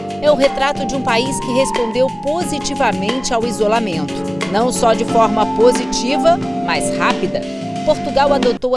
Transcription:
Already playing: fingered electric bass G1, tine electric piano G3 A#3 D4 F4 A4, vibraphone F5
0.09 closed hi-hat, shaker
0.26 kick, closed hi-hat, shaker
0.42 vibraphone G5, finger snap, cross-stick, closed hi-hat, shaker
0.59 closed hi-hat, shaker
0.75 tine electric piano G3 A#3 D4 F4 G4, muted fingered electric bass stroke, kick, closed hi-hat
0.92 fingered electric bass A1, closed hi-hat, shaker
1.08 fingered electric bass C2, vibraphone A#5, closed hi-hat, shaker
1.25 kick, closed hi-hat, shaker
1.40 fingered electric bass D2, vibraphone C6, closed hi-hat, shaker
1.49 vibraphone A#5
1.58 vibraphone A5, closed hi-hat, shaker
1.68 vibraphone A#5
1.75 vibraphone A5, finger snap, cross-stick, closed hi-hat, shaker
1.93 fingered electric bass A#1, closed hi-hat, shaker
2.08 fingered electric bass E1, vibraphone G#5, closed hi-hat, shaker
2.26 closed hi-hat, shaker
2.41 fingered electric bass F#1, tine electric piano F#3 A3 C#4 E4 G#4, kick, closed hi-hat, shaker
2.60 cross-stick, closed hi-hat, shaker
2.76 closed hi-hat, shaker
2.92 kick, closed hi-hat, shaker
3.09 finger snap, cross-stick, closed hi-hat, shaker
3.25 closed hi-hat, shaker
3.41 fingered electric bass C#2, tine electric piano F#3 A3 C#4 E4 G#4, kick, closed hi-hat, shaker
3.58 closed hi-hat, shaker
3.75 closed hi-hat, shaker
3.92 fingered electric bass F#2, kick, closed hi-hat, shaker
4.08 fingered electric bass F#1, tine electric piano F#3 A3 C#4 E4 G#4, closed hi-hat, shaker
4.17 tine electric piano A4
4.24 fingered electric bass G#1, closed hi-hat, shaker
4.41 fingered electric bass F#1, tine electric piano E5, finger snap, cross-stick, closed hi-hat, shaker
4.58 tine electric piano G#5, kick, closed hi-hat, shaker
4.74 fingered electric bass E1, tine electric piano F#3 A3 C#4 E4 A4 A5, closed hi-hat, shaker
4.94 cross-stick, closed hi-hat, shaker
5.08 fingered electric bass G1, tine electric piano G3 C4 D4 F4 A4, vibraphone F5, kick, ride
5.27 snare
5.42 vibraphone A5, ride
5.60 tine electric piano G3 C4 D4 F4 A4, ride
5.75 snare, ride
5.95 ride
6.08 tine electric piano G3 C4 D4 F4 A4, vibraphone G5, muted fingered electric bass stroke, ride
6.27 fingered electric bass A1, ride
6.41 fingered electric bass B1, vibraphone F5, kick, ride
6.75 fingered electric bass C2, tine electric piano G3 C4 D4 F4 A4, vibraphone D5, kick, ride
6.95 ride
7.10 snare, ride
7.25 kick, ride
7.42 vibraphone E5, muted fingered electric bass stroke, open hi-hat, ride
7.61 fingered electric bass A1, vibraphone F5, ride
7.75 fingered electric bass G1, ride
7.94 snare
8.09 ride
8.27 tine electric piano G3 C4 D4 F4 B4, ride
8.43 snare, ride

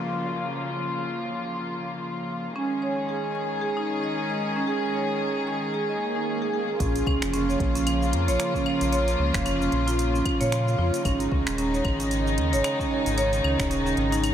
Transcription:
Already playing: string section C#3 F3 A#3 F4, downlifter
2.56 string section D#3 G#3 C#4 G#4, marimba C#4
2.82 marimba C#5
3.09 marimba G#4
3.35 marimba C#6
3.61 marimba G#4
3.77 marimba D#4
4.04 marimba D#5
4.30 marimba D#5
4.56 marimba C#4
4.67 marimba G#4
4.94 marimba C#5
5.21 marimba G#4
5.47 marimba C#6
5.74 marimba G#4, swell
5.89 marimba D#5
6.16 marimba D#4
6.42 marimba G#4
6.53 marimba G#4
6.68 marimba G#4
6.80 analog synth bass A#1, string section C#3 F3 A#3 F4, marimba C#4, kick, closed hi-hat, shaker
6.96 closed hi-hat, shaker
7.07 analog synth bass C#2, marimba C#4, kick, claves
7.22 analog synth bass F1, finger snap, closed hi-hat, shaker
7.33 marimba C#4, closed hi-hat, shaker
7.49 marimba C#5, shaker
7.60 analog synth bass A#1, kick, closed hi-hat
7.75 marimba C#4, closed hi-hat, shaker
7.87 closed hi-hat, claves, shaker
8.02 marimba F5, shaker
8.13 analog synth bass F2, closed hi-hat
8.28 analog synth bass A#1, marimba C#5, closed hi-hat, shaker
8.40 finger snap, closed hi-hat, shaker
8.54 marimba C#4, kick, shaker
8.66 marimba F5, claves
8.81 analog synth bass A#1, closed hi-hat, shaker
8.92 marimba C#5, closed hi-hat, shaker
9.08 closed hi-hat, shaker
9.19 analog synth bass C#2, marimba C#4
9.34 analog synth bass F1, finger snap, kick, closed hi-hat, shaker
9.46 marimba C#4, closed hi-hat, claves, shaker
9.60 marimba C#4, shaker
9.72 analog synth bass A#1, closed hi-hat
9.87 marimba F4, closed hi-hat, shaker
9.99 closed hi-hat, shaker
10.14 marimba C#4, shaker
10.25 kick, closed hi-hat, claves
10.40 analog synth bass A#2, marimba C#5, closed hi-hat, shaker
10.52 finger snap, closed hi-hat, shaker
10.67 marimba F5, shaker
10.78 analog synth bass F2, marimba F4
10.94 closed hi-hat, shaker
11.05 analog synth bass G#1, string section C#3 D#3 G#3 D#4, marimba C#4, kick, closed hi-hat, claves, shaker
11.20 closed hi-hat, shaker
11.31 analog synth bass C#2, marimba C#4, kick
11.47 analog synth bass D#1, finger snap, closed hi-hat, shaker
11.58 marimba C#4, closed hi-hat, shaker
11.74 marimba C#5, shaker
11.85 analog synth bass G#1, kick, closed hi-hat, claves
12.00 marimba C#4, closed hi-hat, shaker
12.11 closed hi-hat, shaker
12.26 marimba D#5, shaker
12.38 analog synth bass D#2, closed hi-hat
12.53 analog synth bass G#1, marimba C#5, closed hi-hat, shaker
12.64 finger snap, closed hi-hat, claves, shaker
12.79 marimba C#4, kick, shaker
12.91 marimba D#5
13.06 analog synth bass G#1, closed hi-hat, shaker
13.18 marimba C#5, closed hi-hat, shaker
13.33 closed hi-hat, shaker
13.44 analog synth bass C#2, marimba C#4, claves
13.59 analog synth bass D#1, finger snap, kick, closed hi-hat, shaker
13.70 marimba C#4, closed hi-hat, shaker
13.86 marimba C#4, shaker
13.97 analog synth bass G#1, closed hi-hat
14.12 marimba D#4, closed hi-hat, shaker
14.24 closed hi-hat, claves, shaker

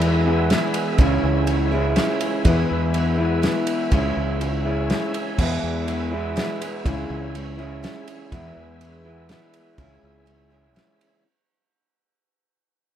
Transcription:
Already playing: clean electric guitar E2 B2 E3 G#3 B3 E4, fingered electric bass E2, twelve-string acoustic guitar E3, tonewheel organ B4 E5 G#5 E6
0.01 twelve-string acoustic guitar G#3 B3 E4 G#4, ride
0.25 clean electric guitar E2 B2 E3 G#3 B3 E4
0.50 twelve-string acoustic guitar G#3 B3 E4 G#4, snare, ride
0.74 twelve-string acoustic guitar B3 E4 G#4, ride
0.98 fingered electric bass C#2, clean electric guitar C#3 E3 G#3 C#4 E4, twelve-string acoustic guitar C#3 G#3 C#4 E4 G#4, tonewheel organ C#5, kick, ride
1.24 fingered electric bass C#2
1.47 twelve-string acoustic guitar G#3 C#4 E4 G#4, ride
1.71 clean electric guitar C#3 E3 G#3 C#4 E4, twelve-string acoustic guitar C#4 E4 G#4
1.96 twelve-string acoustic guitar G#3 C#4 E4 G#4, snare, ride
2.20 twelve-string acoustic guitar C#4 E4 G#4, ride
2.45 clean electric guitar E2 B2 E3 G#3 B3 E4, fingered electric bass E2, twelve-string acoustic guitar E3 G#3 B3 E4 G#4, tonewheel organ B4 E5 E6, kick, ride
2.71 fingered electric bass E2
2.94 twelve-string acoustic guitar G#3 B3 E4 G#4, ride
3.18 clean electric guitar E2 B2 E3 G#3 B3 E4
3.42 twelve-string acoustic guitar G#3 B3 E4 G#4, snare, ride
3.67 ride
3.91 fingered electric bass C#2, twelve-string acoustic guitar C#3 G#3 C#4 E4 G#4, clean electric guitar C#3 E3 G#3 C#4, tonewheel organ C#5 E5, kick, ride
3.95 clean electric guitar E4
4.17 fingered electric bass C#2
4.41 twelve-string acoustic guitar G#3 C#4 E4 G#4, ride
4.65 clean electric guitar C#3 E3 G#3 C#4 E4
4.90 twelve-string acoustic guitar G#3 C#4 E4 G#4, snare, ride
5.14 twelve-string acoustic guitar C#4 E4 G#4, ride
5.38 fingered electric bass E2, clean electric guitar E2 B2 E3 G#3 B3 E4, twelve-string acoustic guitar E3 G#3 B3 E4 G#4, tonewheel organ B4, kick, crash
5.63 fingered electric bass E2
5.87 twelve-string acoustic guitar G#3 B3 E4 G#4, ride
6.11 clean electric guitar E2 B2 E3 G#3 B3 E4
6.36 twelve-string acoustic guitar G#3 B3 E4 G#4, snare, ride
6.61 twelve-string acoustic guitar B3 E4 G#4, ride
6.85 fingered electric bass C#2, clean electric guitar C#3 E3 G#3 C#4 E4, twelve-string acoustic guitar C#3 G#3 C#4 E4 G#4, tonewheel organ C#5 E5, kick, ride
7.10 fingered electric bass C#2
7.35 twelve-string acoustic guitar G#3 C#4 E4 G#4, ride
7.58 clean electric guitar C#3 E3 G#3 C#4 E4, twelve-string acoustic guitar C#4 E4 G#4
7.83 twelve-string acoustic guitar G#3 C#4 E4 G#4, snare, ride
8.08 twelve-string acoustic guitar C#4 E4 G#4, ride
8.31 clean electric guitar E2 B2 E3 G#3 B3 E4, fingered electric bass E2, twelve-string acoustic guitar E3 G#3 B3 E4 G#4, tonewheel organ B4 G#5, kick, ride
8.57 fingered electric bass E2
8.81 twelve-string acoustic guitar G#3 B3 E4 G#4, ride
9.05 clean electric guitar E2 B2 E3 G#3 B3 E4
9.29 twelve-string acoustic guitar G#3 B3 E4 G#4, snare, ride
9.53 twelve-string acoustic guitar E4 G#4, ride
9.58 twelve-string acoustic guitar B3
9.78 fingered electric bass C#2, twelve-string acoustic guitar C#3 G#3 C#4 E4 G#4, clean electric guitar C#3 E3 G#3 C#4 E4, tonewheel organ C#5 E6, kick, ride
10.03 fingered electric bass C#2
10.26 twelve-string acoustic guitar G#3 C#4 E4 G#4, ride
10.50 clean electric guitar C#3 E3 G#3 C#4 E4, twelve-string acoustic guitar C#4 E4 G#4
10.74 twelve-string acoustic guitar G#3 C#4 E4 G#4, snare, ride
10.99 twelve-string acoustic guitar C#4 E4 G#4, ride

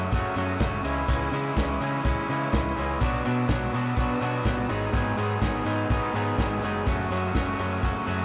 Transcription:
Already playing: clean electric guitar F#2 C#3 F#3 A3 C#4 F#4
0.12 picked electric bass F#1, clean electric guitar F#2 C#3 F#3 A3 C#4 F#4, kick, closed hi-hat
0.36 picked electric bass F#2, clean electric guitar F#2 C#3 F#3 A3 C#4 F#4, closed hi-hat
0.60 picked electric bass F#1, clean electric guitar F#2 C#3 F#3 A3 C#4 F#4, kick, snare, closed hi-hat
0.83 picked electric bass C#2, clean electric guitar C#3 E3 G#3 C#4 E4, closed hi-hat
1.08 picked electric bass C#2, clean electric guitar C#3 E3 G#3 C#4 E4, kick, closed hi-hat
1.31 picked electric bass C#3, clean electric guitar C#3 E3 G#3 C#4 E4, closed hi-hat
1.55 picked electric bass C#2, clean electric guitar C#3 E3 G#3 C#4 E4, kick, snare, closed hi-hat
1.80 clean electric guitar C#3 E3 G#3 C#4 E4, picked electric bass C#3, closed hi-hat
2.03 picked electric bass C#2, clean electric guitar C#3 E3 G#3 C#4 E4, kick, closed hi-hat
2.28 clean electric guitar C#3 E3 G#3 C#4 E4, picked electric bass C#3, snare, closed hi-hat
2.52 picked electric bass C#2, clean electric guitar C#3 E3 G#3 C#4 E4, kick, snare, closed hi-hat
2.75 picked electric bass C#2, clean electric guitar C#3 E3 G#3 C#4 E4, closed hi-hat
3.00 picked electric bass B1, clean electric guitar B2 F#3 B3 D4 F#4, kick, closed hi-hat
3.24 clean electric guitar B2 F#3 B3 D4 F#4, picked electric bass B2, closed hi-hat
3.47 picked electric bass B1, clean electric guitar B2 F#3 B3 D4 F#4, kick, snare, closed hi-hat
3.72 clean electric guitar B2 F#3 B3 D4 F#4, picked electric bass B2, closed hi-hat
3.96 picked electric bass B1, clean electric guitar B2 F#3 B3 D4 F#4, kick, closed hi-hat
4.21 clean electric guitar B2 F#3 B3 D4 F#4, picked electric bass B2, snare, closed hi-hat
4.45 picked electric bass A1, clean electric guitar B2 F#3 B3 D4 F#4, kick, snare, closed hi-hat
4.68 picked electric bass G#1, clean electric guitar G#2 D#3 F#3 B3 D#4 G#4, overdriven electric guitar G#3, closed hi-hat
4.91 picked electric bass G#1, clean electric guitar G#2 D#3 F#3 B3 D#4 G#4, kick, closed hi-hat
4.95 overdriven electric guitar G#3
5.16 clean electric guitar G#2 D#3 F#3 B3 D#4 G#4, picked electric bass G#2, overdriven electric guitar G#3, closed hi-hat
5.40 picked electric bass G#1, clean electric guitar G#2 D#3 F#3 B3 D#4 G#4, overdriven electric guitar G#3, kick, snare, closed hi-hat
5.64 clean electric guitar G#2 D#3 F#3 B3 D#4 G#4, picked electric bass G#2, overdriven electric guitar G#3, closed hi-hat
5.89 picked electric bass G#1, clean electric guitar G#2 D#3 F#3 B3 D#4 G#4, overdriven electric guitar G#3, kick, closed hi-hat
6.13 clean electric guitar G#2 D#3 F#3 B3 D#4 G#4, picked electric bass G#2, overdriven electric guitar G#3, closed hi-hat
6.37 picked electric bass G#1, clean electric guitar G#2 D#3 F#3 B3 D#4 G#4, overdriven electric guitar G#3, kick, snare, closed hi-hat
6.62 picked electric bass F#1, clean electric guitar G#2 D#3 F#3 B3 D#4 G#4, overdriven electric guitar G#3, closed hi-hat
6.87 picked electric bass F#1, clean electric guitar F#2 C#3 F#3 A3 C#4 F#4, kick, closed hi-hat
7.10 clean electric guitar F#2 C#3 F#3 A3 C#4 F#4, picked electric bass F#2, closed hi-hat
7.34 picked electric bass F#1, clean electric guitar F#2 C#3 F#3 A3 C#4 F#4, kick, snare, closed hi-hat
7.58 clean electric guitar F#2 C#3 F#3 A3 C#4 F#4, picked electric bass F#2, closed hi-hat
7.82 picked electric bass F#1, clean electric guitar F#2 C#3 F#3 A3 C#4 F#4, kick, closed hi-hat
8.05 clean electric guitar F#2 C#3 F#3 A3 C#4 F#4, picked electric bass F#2, closed hi-hat

